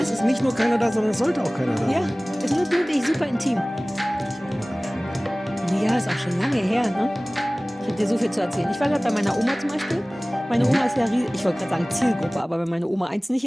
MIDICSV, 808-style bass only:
0, 0, Header, 1, 2, 480
1, 0, Start_track
1, 0, Key_signature, -3, "minor"
1, 0, Tempo, 422535
1, 1651, Time_signature, 4, 2, 24, 8
1, 14095, End_track
2, 0, Start_track
2, 0, Title_t, "808-style bass"
2, 0, Program_c, 0, 38
2, 0, Note_on_c, 0, 36, 102
2, 431, Note_off_c, 0, 36, 0
2, 451, Note_on_c, 0, 39, 106
2, 911, Note_off_c, 0, 39, 0
2, 929, Note_on_c, 0, 36, 103
2, 1170, Note_on_c, 0, 38, 96
2, 1187, Note_off_c, 0, 36, 0
2, 1284, Note_off_c, 0, 38, 0
2, 1291, Note_on_c, 0, 35, 101
2, 1982, Note_off_c, 0, 35, 0
2, 2010, Note_on_c, 0, 48, 106
2, 2126, Note_off_c, 0, 48, 0
2, 2131, Note_on_c, 0, 36, 111
2, 2361, Note_off_c, 0, 36, 0
2, 2371, Note_on_c, 0, 35, 109
2, 2832, Note_off_c, 0, 35, 0
2, 2851, Note_on_c, 0, 36, 106
2, 3542, Note_off_c, 0, 36, 0
2, 3572, Note_on_c, 0, 36, 109
2, 3802, Note_off_c, 0, 36, 0
2, 3811, Note_on_c, 0, 36, 105
2, 4041, Note_off_c, 0, 36, 0
2, 4291, Note_on_c, 0, 36, 105
2, 4752, Note_off_c, 0, 36, 0
2, 4770, Note_on_c, 0, 36, 107
2, 5116, Note_off_c, 0, 36, 0
2, 5131, Note_on_c, 0, 36, 110
2, 5610, Note_on_c, 0, 55, 94
2, 5627, Note_off_c, 0, 36, 0
2, 5729, Note_on_c, 0, 36, 95
2, 5746, Note_off_c, 0, 55, 0
2, 5844, Note_off_c, 0, 36, 0
2, 5850, Note_on_c, 0, 36, 111
2, 5963, Note_off_c, 0, 36, 0
2, 5970, Note_on_c, 0, 36, 110
2, 6201, Note_off_c, 0, 36, 0
2, 6210, Note_on_c, 0, 36, 107
2, 6569, Note_on_c, 0, 48, 100
2, 6586, Note_off_c, 0, 36, 0
2, 6684, Note_off_c, 0, 48, 0
2, 6689, Note_on_c, 0, 48, 103
2, 7381, Note_off_c, 0, 48, 0
2, 7410, Note_on_c, 0, 36, 112
2, 7641, Note_off_c, 0, 36, 0
2, 7650, Note_on_c, 0, 36, 105
2, 8111, Note_off_c, 0, 36, 0
2, 8130, Note_on_c, 0, 39, 105
2, 8591, Note_off_c, 0, 39, 0
2, 8610, Note_on_c, 0, 36, 106
2, 8849, Note_on_c, 0, 38, 100
2, 8866, Note_off_c, 0, 36, 0
2, 8964, Note_off_c, 0, 38, 0
2, 8971, Note_on_c, 0, 35, 101
2, 9662, Note_off_c, 0, 35, 0
2, 9690, Note_on_c, 0, 48, 107
2, 9803, Note_off_c, 0, 48, 0
2, 9809, Note_on_c, 0, 36, 108
2, 10040, Note_off_c, 0, 36, 0
2, 10050, Note_on_c, 0, 35, 111
2, 10511, Note_off_c, 0, 35, 0
2, 10529, Note_on_c, 0, 36, 106
2, 11221, Note_off_c, 0, 36, 0
2, 11251, Note_on_c, 0, 36, 114
2, 11481, Note_off_c, 0, 36, 0
2, 11489, Note_on_c, 0, 36, 108
2, 11720, Note_off_c, 0, 36, 0
2, 11971, Note_on_c, 0, 36, 107
2, 12431, Note_off_c, 0, 36, 0
2, 12450, Note_on_c, 0, 36, 104
2, 12796, Note_off_c, 0, 36, 0
2, 12810, Note_on_c, 0, 36, 111
2, 13289, Note_on_c, 0, 55, 94
2, 13306, Note_off_c, 0, 36, 0
2, 13408, Note_on_c, 0, 36, 98
2, 13425, Note_off_c, 0, 55, 0
2, 13523, Note_off_c, 0, 36, 0
2, 13530, Note_on_c, 0, 36, 108
2, 13642, Note_off_c, 0, 36, 0
2, 13649, Note_on_c, 0, 36, 107
2, 13880, Note_off_c, 0, 36, 0
2, 13890, Note_on_c, 0, 36, 108
2, 14095, Note_off_c, 0, 36, 0
2, 14095, End_track
0, 0, End_of_file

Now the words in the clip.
es ist nicht nur keiner da, sondern es sollte auch keiner da Ja, sein. ist nur du und ich super intim. Ist eigentlich auch mal ganz schön wieder. Ja, ist auch schon lange her, ne? Ich habe dir so viel zu erzählen. Ich war gerade bei meiner Oma zum Beispiel. Meine Oma ist ja, ich wollte gerade sagen Zielgruppe, aber wenn meine Oma eins nicht